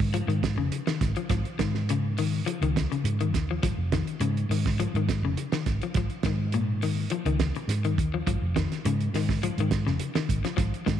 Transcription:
Already playing: G#2
0.00 kick
0.14 F3, closed hi-hat
0.27 G#2 D#3, closed hi-hat
0.43 kick, snare, closed hi-hat
0.56 F1 C#3
0.72 closed hi-hat
0.86 D#3, muted fingered electric bass stroke, snare, closed hi-hat
1.01 G#1, kick, snare, closed hi-hat
1.16 F3, closed hi-hat
1.30 G#1 F3, kick, snare, closed hi-hat
1.45 closed hi-hat
1.59 G#2 D#3, kick, snare, closed hi-hat
1.75 snare
1.89 C#3, closed hi-hat
2.18 D#3, open hi-hat
2.46 F3, closed hi-hat
2.61 C#2 D#3, closed hi-hat
2.76 kick, snare, closed hi-hat
2.92 C#3, closed hi-hat
3.04 G#2, closed hi-hat
3.21 D#3, closed hi-hat
3.34 D#2, kick, snare, closed hi-hat
3.51 F3
3.63 G#1 F3, kick, snare, closed hi-hat
3.77 F1
3.92 D#3, kick, snare, closed hi-hat
4.07 closed hi-hat
4.20 G#2 C#3, closed hi-hat
4.37 closed hi-hat
4.49 G#2 D#3, open hi-hat
4.66 kick, snare
4.80 F3, closed hi-hat
4.94 G#2 D#3, closed hi-hat
5.09 kick, snare, closed hi-hat
5.22 F1 C#3
5.37 closed hi-hat
5.52 D#3, muted fingered electric bass stroke, snare, closed hi-hat
5.66 G#1, kick, snare, closed hi-hat
5.81 F3, closed hi-hat
5.94 G#1 F3, kick, snare, closed hi-hat
6.10 closed hi-hat
6.23 G#2 D#3, kick, snare, closed hi-hat
6.52 A#2, closed hi-hat
6.82 D#3, open hi-hat
7.10 F3, closed hi-hat
7.25 C#2 D#3, closed hi-hat
7.40 kick, snare, closed hi-hat
7.55 muted clean electric guitar stroke, closed hi-hat
7.68 G#2, snare, closed hi-hat
7.84 D#3, closed hi-hat
7.98 D#2, kick, closed hi-hat
8.14 F3
8.27 G#1 F3, kick, closed hi-hat
8.42 F1
8.56 D#3, kick, snare, closed hi-hat
8.72 snare, closed hi-hat
8.85 G#2 C#3, closed hi-hat
9.01 closed hi-hat
9.13 G#2 D#3, snare, open hi-hat
9.29 kick, snare
9.43 F3, closed hi-hat
9.58 G#2 D#3, closed hi-hat
9.71 kick, snare, closed hi-hat
9.87 F1 C#3, snare
10.00 closed hi-hat
10.15 D#3, muted fingered electric bass stroke, snare, closed hi-hat
10.29 G#1, kick, closed hi-hat
10.45 F3, snare, closed hi-hat
10.57 G#1 F3, kick, snare, closed hi-hat
10.74 closed hi-hat
10.86 G#2 D#3, kick, snare, closed hi-hat

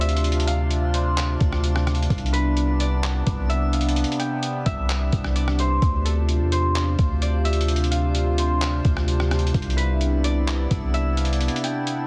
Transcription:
Already playing: D2 C3 D4 F4 A4 C5 D5
0.01 E5, closed hi-hat
0.09 closed hi-hat
0.17 closed hi-hat
0.24 D5, closed hi-hat
0.32 closed hi-hat
0.40 closed hi-hat
0.47 F5, closed hi-hat
0.71 closed hi-hat
0.94 C5, closed hi-hat
1.17 clap, closed hi-hat
1.41 D2, kick, closed hi-hat
1.52 cross-stick
1.64 closed hi-hat
1.76 cross-stick
1.87 cross-stick, closed hi-hat
1.95 closed hi-hat
2.03 closed hi-hat
2.10 C2 C3 B3 D5, kick, closed hi-hat
2.18 closed hi-hat
2.26 closed hi-hat
2.33 B4, closed hi-hat
2.57 closed hi-hat
2.80 D5, closed hi-hat
3.03 clap, closed hi-hat
3.27 C2, kick, closed hi-hat
3.49 E5, closed hi-hat
3.73 F5, closed hi-hat
3.81 closed hi-hat
3.89 closed hi-hat
3.96 E5, closed hi-hat
4.04 closed hi-hat
4.12 closed hi-hat
4.20 G5, closed hi-hat
4.43 closed hi-hat
4.66 C2 E5, kick, closed hi-hat
4.89 clap, closed hi-hat
5.13 C2, kick, closed hi-hat
5.24 cross-stick
5.36 D5, closed hi-hat
5.48 cross-stick
5.59 C5, closed hi-hat
5.82 D2 F4 C5, kick, closed hi-hat
6.05 A4, closed hi-hat
6.29 closed hi-hat
6.40 E2
6.52 C5, closed hi-hat
6.75 clap, closed hi-hat
6.99 D2, kick, closed hi-hat
7.22 D5, closed hi-hat
7.45 E5, closed hi-hat
7.53 closed hi-hat
7.61 closed hi-hat
7.68 closed hi-hat
7.76 closed hi-hat
7.84 closed hi-hat
7.91 F5, closed hi-hat
8.15 closed hi-hat
8.38 C5, closed hi-hat
8.61 clap, closed hi-hat
8.85 D2, kick, closed hi-hat
8.97 cross-stick
9.08 closed hi-hat
9.20 cross-stick
9.31 cross-stick, closed hi-hat
9.39 closed hi-hat
9.47 closed hi-hat
9.54 C2 B3 D4 E4 D5, kick, closed hi-hat
9.62 closed hi-hat
9.70 closed hi-hat
9.77 B4, closed hi-hat
10.01 closed hi-hat
10.24 D5, closed hi-hat
10.48 clap, closed hi-hat
10.71 C2, kick, closed hi-hat
10.94 E5, closed hi-hat
11.17 F5, closed hi-hat
11.25 closed hi-hat
11.33 closed hi-hat
11.41 closed hi-hat
11.48 closed hi-hat
11.56 closed hi-hat
11.64 G5, closed hi-hat
11.87 closed hi-hat

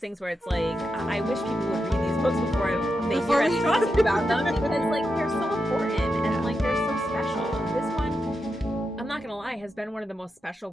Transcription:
0.42 A#4
0.50 A1 E4 A4, kick
0.77 A3 C#4, snare
0.97 E2 E4 G4, snare
1.07 D4 F4
1.11 E4 G4, snare
1.22 A3 C#4, snare
1.35 snare
1.43 A1 E4 A4, snare
1.60 snare
1.71 A3 C#4, snare
1.84 snare
1.90 E2 A4 C#5, kick
2.06 snare
2.15 A3 C#4, snare
2.28 snare
2.34 A3 C#4, snare
2.45 snare
2.52 A#1 A#4 D5, kick
2.79 A#3 D4, snare
2.99 F2 F4 A#4, snare
3.14 snare
3.27 A#3 D4 F4 A4, snare
3.37 snare
3.46 A#1 F4 A#4, snare
3.73 A#3 D4 E4 G4, snare
3.86 snare
3.94 F2 F4 A4, kick
4.07 snare
4.17 A#3 D4, snare
4.27 snare
4.37 A#3 D4 G4 A#4, snare
4.47 snare
4.56 A1 E4 A4, kick
4.83 A3 C#4
5.02 E2 G4, snare
5.08 E4
5.15 snare
5.30 A3 C#4, snare
5.40 snare
5.50 A1 A4, snare
5.55 E4
5.64 snare
5.78 A3 C#4, snare
5.88 snare
5.98 E2 A4 C#5, kick
6.11 snare
6.23 A3 C#4, snare
6.31 snare
6.42 A3 C#4, snare
6.52 snare
6.59 A1 A4 D5, kick
6.73 snare
6.87 A3 C#4 A4 C#5, snare
6.96 snare
7.05 E2 A4 C#5, snare
7.22 snare
7.33 A3 C#4 G4 A#4, snare
7.43 snare
7.51 A1 E4 A4, kick, snare
7.66 snare
7.80 A3 C#4
7.89 snare
7.98 E2, kick
8.10 snare
8.21 A3 C#4, snare
8.32 snare
8.42 A3 C#4, snare
8.52 snare
8.59 A1 A3 C#4, kick

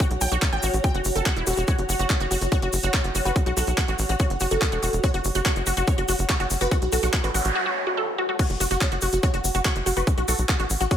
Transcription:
Already playing: F#4 C#5 F#5
0.00 F#4, kick, closed hi-hat, shaker
0.11 B1, closed hi-hat
0.21 B1 G5, open hi-hat, shaker
0.32 B1 F#4, closed hi-hat, shaker
0.42 kick, clap, closed hi-hat, shaker
0.53 A1 G5, closed hi-hat
0.62 A1 F#4, open hi-hat, shaker
0.73 A1, closed hi-hat, shaker
0.84 G5, kick, closed hi-hat, shaker
0.94 F#1 F#4, closed hi-hat
1.04 F#1, open hi-hat, shaker
1.15 F#1 A4, closed hi-hat, shaker
1.26 F#4, kick, clap, closed hi-hat, shaker
1.36 E1 E4, closed hi-hat
1.47 E1 F#4, open hi-hat, shaker
1.57 E1 F#4, closed hi-hat, shaker
1.68 F#4 C#5, kick, closed hi-hat, shaker
1.78 F#1 F#4, closed hi-hat
1.89 F#1 F#4, open hi-hat, shaker
1.99 F#1 F#4, closed hi-hat, shaker
2.10 C#5, kick, clap, closed hi-hat, shaker
2.20 F#1 F#4, closed hi-hat
2.31 F#1 F#4, open hi-hat, shaker
2.41 F#1 F#4, closed hi-hat, shaker
2.52 F#4 C#5, kick, closed hi-hat, shaker
2.62 F#1 F#4, closed hi-hat
2.73 F#1 F#4, open hi-hat, shaker
2.83 F#1 F#4, closed hi-hat, shaker
2.93 F#4 C#5, kick, clap, closed hi-hat, shaker
3.04 F#1 F#4, closed hi-hat
3.15 F#1 F#4, open hi-hat, shaker
3.25 F#1 F#4 B4, closed hi-hat, shaker
3.36 F#4, kick, closed hi-hat, shaker
3.46 B1 F#4, closed hi-hat
3.57 B1 F#4 A4, open hi-hat, shaker
3.67 B1 F#4, closed hi-hat, shaker
3.78 F#4, kick, clap, closed hi-hat, shaker
3.88 A1 F#4, closed hi-hat
3.99 A1 F#4, open hi-hat, shaker
4.09 A1 F#4, closed hi-hat, shaker
4.19 F#4 C#5, kick, closed hi-hat, shaker
4.30 F#1 F#4, closed hi-hat
4.40 F#1 F#4, open hi-hat, shaker
4.51 F#1 F#4 A4, closed hi-hat, shaker
4.62 kick, clap, closed hi-hat, shaker
4.72 E1 F#4, closed hi-hat
4.83 E1 F#4, open hi-hat, shaker
4.93 E1, closed hi-hat, shaker
5.03 F#4 C#5, kick, closed hi-hat, shaker
5.14 F#1 F#4, closed hi-hat
5.24 F#1 F#4, open hi-hat, shaker
5.35 F#1 F#4, closed hi-hat, shaker
5.46 F#4 C#5, kick, clap, closed hi-hat, shaker
5.56 F#1 F#4, closed hi-hat
5.66 F#1 F#4, open hi-hat, shaker
5.77 F#1 F#4, closed hi-hat, shaker
5.87 C#5, kick, closed hi-hat, shaker
5.98 F#1 F#4, closed hi-hat
6.08 F#1 F#4, open hi-hat, shaker
6.19 F#1 F#4, closed hi-hat, shaker
6.29 F#4 C#5, kick, clap, closed hi-hat, shaker
6.40 F#1 F#4, closed hi-hat
6.50 F#1 F#4, open hi-hat, shaker
6.61 F#1 F#4 B4, closed hi-hat, shaker
6.71 F#4, kick, closed hi-hat, noise sweep, shaker
6.82 B1 F#4, closed hi-hat
6.92 B1 F#4 A4, open hi-hat, shaker
7.03 B1 F#4, closed hi-hat, shaker
7.13 F#4, kick, clap, closed hi-hat, shaker
7.24 A1 F#4 B4, closed hi-hat
7.34 A1 F#4, open hi-hat, shaker
7.44 A1 F#4, closed hi-hat, shaker
7.55 F#4
7.66 F#4
7.87 F#4
7.97 A4
8.18 F#4
8.29 F#4
8.39 F#4 C#5, kick, closed hi-hat, crash, shaker
8.50 F#1 F#4, closed hi-hat
8.60 F#1 F#4, open hi-hat, shaker
8.71 F#1 F#4, closed hi-hat, shaker
8.81 C#5, kick, clap, closed hi-hat, shaker
8.92 F#1 F#4, closed hi-hat
9.01 F#1 F#4, open hi-hat, shaker
9.12 F#1 F#4, closed hi-hat, shaker
9.23 F#4 C#5, kick, closed hi-hat, shaker
9.34 F#1 F#4, closed hi-hat
9.44 F#1 F#4, open hi-hat, shaker
9.54 F#1 F#4, closed hi-hat, shaker
9.65 F#4 C#5, kick, clap, closed hi-hat, shaker
9.76 F#1 F#4, closed hi-hat
9.86 F#1 F#4, open hi-hat, shaker
9.97 F#1 F#4 B4, closed hi-hat, shaker
10.07 F#4, kick, closed hi-hat, shaker
10.18 B1 F#4, closed hi-hat
10.28 B1 F#4 A4, open hi-hat, shaker
10.38 B1 F#4, closed hi-hat, shaker
10.49 F#4, kick, clap, closed hi-hat, shaker
10.60 A1 F#4, closed hi-hat
10.70 A1 F#4, open hi-hat, shaker
10.80 A1 F#4, closed hi-hat, shaker
10.91 F#4 C#5, kick, closed hi-hat, shaker

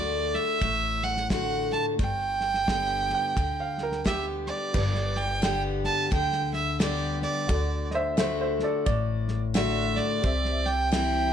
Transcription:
Already playing: D2 D3 A3 D4 F#4 D5
0.34 E5, snare
0.62 A1 A2, kick, snare
1.03 F#5, snare
1.17 snare
1.30 D3 A3 D4 F#4 F#5, kick, snare, hi-hat pedal
1.72 A5, snare
1.99 G1 G2 G5, kick, snare
2.41 snare
2.54 snare
2.68 D3 G3 B3 G4, kick, snare, hi-hat pedal
3.09 snare
3.14 G5
3.36 D2 D3, kick, snare
3.60 F5
3.78 snare
3.83 A#4
3.92 snare
4.04 D3 G3 B3 G4 E5, kick, snare, hi-hat pedal
4.47 D5, snare
4.73 G1 G2 G4 B4 D5, kick, snare, crash
4.95 snare
5.16 G5, snare
5.42 D3 G3 B3 G4 G5, snare, hi-hat pedal
5.84 A5, snare
6.12 D2 D3 G5, kick, snare
6.32 snare
6.53 E5, snare
6.80 D3 G3 B3 G4 D5, snare, hi-hat pedal
7.22 D5, snare
7.48 D2 D3 F#4 A4 D5, kick, snare
7.91 C5 D#5, snare
7.95 E5
8.17 D3 A3 D4 F#4 C5 E5, snare, hi-hat pedal
8.41 C5 E5
8.60 A4, snare
8.64 D5
8.86 A1 A2 D5, kick, snare
9.28 snare
9.54 D3 A3 D4 F#4 A4 D5 E5, snare, hi-hat pedal
9.97 D5, snare
10.22 C2 C3 G4 C5 E5, kick, snare
10.45 snare
10.66 G5, snare
10.92 E3 G3 C4 E4 G5, snare, hi-hat pedal

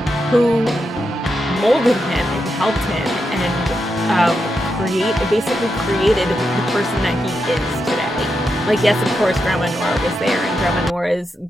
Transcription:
Already playing: D3 F3 A3
0.06 D3 F3 A3 E4, kick, open hi-hat
0.36 D3 F3 A3
0.52 D3
0.66 D3 F3, snare, open hi-hat
0.96 G#2 D3 F3
1.24 C#2 C#3 G#3 C#4 E4, kick, crash
1.56 C#3, open hi-hat
1.70 G#3 C#4 E4
1.86 C#3 G#3 B3 C#4 E4, snare, open hi-hat
2.16 C#2 C#3 G#3 C#4 E4, kick, open hi-hat
2.31 muted overdriven electric guitar stroke
2.46 E4, open hi-hat
2.61 G#3 C#4 E4
2.76 B1 C#3 G#3 B3 C#4 E4, kick, open hi-hat
2.92 muted overdriven electric guitar stroke
3.05 C#3 G#3 C#4, snare, open hi-hat
3.10 E4
3.36 B1 C#3 G#3 C#4 E4, open hi-hat
3.66 A1 A2 E3 A3 C#4 E4, kick, open hi-hat
3.97 A2 E3, open hi-hat
4.10 A3 C#4 E4
4.26 A2 E3 A3 C#4 E4, snare, open hi-hat
4.55 G#1 E3 A3 C#4 E4, kick, open hi-hat
4.71 muted overdriven electric guitar stroke
4.87 E4, open hi-hat
5.00 A3 C#4 E4
5.16 E3 A3 C#4 E4, kick, open hi-hat
5.32 muted overdriven electric guitar stroke
5.47 A2 E3 A3 C#4 E4, snare, open hi-hat
5.77 A#1 E3 A3 C#4 E4, open hi-hat
6.07 B1 B2 E3 B3 D4 G#4, kick, open hi-hat
6.38 B2, snare, open hi-hat
6.52 B3 D4 G#4
6.68 B2 E3 A3 B3 D4 G#4, snare, open hi-hat
6.97 B1 E3 B3 D4 G#4, kick, open hi-hat
7.13 muted overdriven electric guitar stroke
7.27 D4, open hi-hat
7.43 B3 D4 G#4
7.57 D2 E3 A3 B3 D4 G#4, kick, open hi-hat
7.74 muted overdriven electric guitar stroke
7.87 B2 E3 B3 D4 G#4, snare, open hi-hat
8.17 D2 B2 E3 B3 D4 G#4, open hi-hat
8.47 D2 B2 E3 B3 D4 G#4, kick, open hi-hat
8.76 B2, open hi-hat
8.91 B3 D4 G#4
9.06 B2 E3 A3 B3 D4, snare, open hi-hat
9.10 G#4
9.36 D2 E3 B3 D4 G#4, kick, open hi-hat
9.52 muted overdriven electric guitar stroke
9.67 D4, open hi-hat
9.82 B3 D4 G#4
9.97 E3 A3 B3 D4 G#4, kick, open hi-hat
10.12 muted overdriven electric guitar stroke
10.25 B2 E3 B3 D4 G#4, snare, open hi-hat
10.42 snare
10.56 G#1 B2 E3 B3 D4 G#4, open hi-hat
10.87 A1 A2, crash

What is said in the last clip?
who molded him and helped him and um create basically created the person that he is today. Like yes, of course grandma Nora was there and grandma Nora's